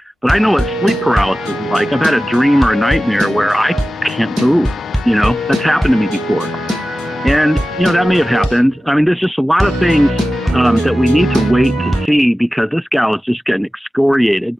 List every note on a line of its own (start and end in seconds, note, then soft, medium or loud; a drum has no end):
0.29 1.15 B2 medium
0.29 1.16 F#3 medium
0.29 1.16 B3 medium
0.29 1.17 D#4 medium
0.29 1.17 F#4 medium
0.29 kick medium
0.29 closed hi-hat medium
0.59 1.48 A#4 medium
0.59 kick medium
0.59 closed hi-hat medium
0.87 snare medium
0.87 closed hi-hat medium
0.87 tambourine loud
1.16 2.02 E2 medium
1.16 2.02 B2 medium
1.16 2.03 E3 medium
1.16 2.03 G#3 medium
1.16 2.03 B3 medium
1.16 2.04 G#4 medium
1.16 kick medium
1.16 closed hi-hat medium
1.45 2.07 G#4 medium
1.45 closed hi-hat medium
1.75 closed hi-hat medium
2.03 2.60 E2 medium
2.03 2.60 B2 medium
2.03 2.61 E3 medium
2.03 2.61 G#3 medium
2.03 2.61 B3 medium
2.03 2.62 G#4 medium
2.03 2.64 B4 medium
2.03 snare medium
2.03 closed hi-hat medium
2.03 tambourine loud
2.33 closed hi-hat medium
2.61 3.47 F#2 medium
2.61 3.47 C#3 medium
2.61 3.48 F#3 medium
2.61 3.48 A#3 medium
2.61 3.48 C#4 medium
2.61 3.46 F#4 medium
2.61 3.22 C#5 loud
2.61 kick medium
2.61 closed hi-hat medium
2.91 kick medium
2.91 closed hi-hat medium
3.20 3.78 D#5 loud
3.20 snare loud
3.20 closed hi-hat medium
3.20 tambourine loud
3.48 3.77 F#2 medium
3.48 3.78 C#3 medium
3.48 3.77 F#3 medium
3.48 3.77 A#3 medium
3.48 3.76 C#4 medium
3.48 3.76 F#4 medium
3.48 closed hi-hat soft
3.78 4.64 G#2 medium
3.78 4.64 D#3 medium
3.78 4.64 G#3 medium
3.78 4.65 B3 medium
3.78 4.65 D#4 medium
3.78 4.64 G#4 medium
3.78 kick medium
3.78 closed hi-hat medium
4.08 closed hi-hat soft
4.36 snare loud
4.36 closed hi-hat medium
4.36 tambourine medium
4.65 4.94 G#2 medium
4.65 4.92 D#3 medium
4.65 4.93 G#3 medium
4.65 4.93 B3 medium
4.65 4.93 D#4 medium
4.65 4.93 G#4 medium
4.65 kick medium
4.65 closed hi-hat soft
4.93 5.79 B2 medium
4.93 5.80 F#3 medium
4.93 5.80 B3 medium
4.93 5.81 D#4 medium
4.93 5.81 F#4 medium
4.93 kick medium
4.93 closed hi-hat medium
5.23 6.11 A#4 medium
5.23 kick medium
5.23 closed hi-hat medium
5.53 snare loud
5.53 closed hi-hat medium
5.53 tambourine loud
5.80 6.67 E2 medium
5.80 6.67 B2 medium
5.80 6.68 E3 medium
5.80 6.68 G#3 medium
5.80 6.68 B3 medium
5.80 6.68 G#4 loud
5.80 kick medium
5.80 closed hi-hat medium
6.10 6.71 G#4 medium
6.10 closed hi-hat medium
6.40 closed hi-hat medium
6.69 7.25 E2 medium
6.69 7.26 B2 medium
6.69 7.26 E3 medium
6.69 7.27 G#3 medium
6.69 7.27 B3 medium
6.69 7.27 G#4 medium
6.69 7.29 B4 medium
6.69 snare medium
6.69 closed hi-hat medium
6.69 tambourine loud
6.98 closed hi-hat medium
7.27 8.13 F#2 medium
7.27 8.13 C#3 medium
7.27 8.14 F#3 medium
7.27 8.14 A#3 medium
7.27 8.13 C#4 medium
7.27 8.12 F#4 medium
7.27 7.87 C#5 loud
7.27 kick medium
7.27 closed hi-hat medium
7.57 kick medium
7.57 closed hi-hat medium
7.85 8.44 A#4 medium
7.85 snare loud
7.85 closed hi-hat medium
7.85 tambourine loud
8.13 8.43 F#2 medium
8.13 8.43 C#3 medium
8.13 8.43 F#3 medium
8.13 8.43 A#3 medium
8.13 8.42 C#4 medium
8.13 8.42 F#4 medium
8.13 closed hi-hat medium
8.43 kick medium
8.43 crash medium
9.60 10.15 B1 loud
9.60 10.46 B2 medium
9.60 10.46 F#3 medium
9.60 10.47 B3 medium
9.60 10.47 D#4 medium
9.60 10.48 F#4 medium
9.60 10.21 B4 loud
9.60 kick loud
9.60 crash medium
9.74 muted overdriven electric guitar stroke medium
9.88 10.08 F#3 medium
9.88 10.08 B3 medium
9.88 10.08 D#4 medium
9.88 10.08 B4 medium
9.88 closed hi-hat medium
10.18 10.32 B1 medium
10.18 10.81 A#4 loud
10.18 muted overdriven electric guitar stroke soft
10.18 snare loud
10.18 closed hi-hat medium
10.18 tambourine loud
10.32 10.48 F#3 medium
10.32 10.48 B3 medium
10.32 10.48 D#4 medium
10.32 10.48 B4 medium
10.46 11.91 E2 medium
10.46 11.17 E2 medium
10.46 11.92 B2 medium
10.46 11.91 E3 medium
10.46 11.92 B3 medium
10.46 11.93 E4 medium
10.46 11.93 G#4 loud
10.46 kick medium
10.46 closed hi-hat medium
10.63 snare soft
10.75 muted overdriven electric guitar stroke soft
10.75 closed hi-hat medium
10.79 11.39 G#4 loud
11.06 closed hi-hat medium
11.19 11.75 C#2 medium
11.19 11.33 G#3 medium
11.19 11.33 B3 medium
11.19 11.33 E4 medium
11.19 11.34 G#4 medium
11.34 11.49 G#3 medium
11.34 11.49 B3 medium
11.34 11.48 E4 medium
11.34 11.48 G#4 medium
11.34 11.94 B4 medium
11.34 snare medium
11.34 closed hi-hat medium
11.34 tambourine loud
11.49 muted overdriven electric guitar stroke medium
11.64 closed hi-hat medium
11.78 11.92 F2 medium
11.92 12.05 F#2 loud
11.92 12.05 F#3 medium
11.92 12.05 C#4 medium
11.92 12.05 D#4 loud
11.92 12.05 A#4 medium
11.92 12.05 A#4 loud
11.92 kick medium
11.92 closed hi-hat medium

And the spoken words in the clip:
but I know what sleep paralysis is like. I've had a dream or a nightmare where I can't move. You know, that's happened to me before. And, you know, that may have happened. I mean, there's just a lot of things um, that we need to wait to see because this gal is just getting excoriated,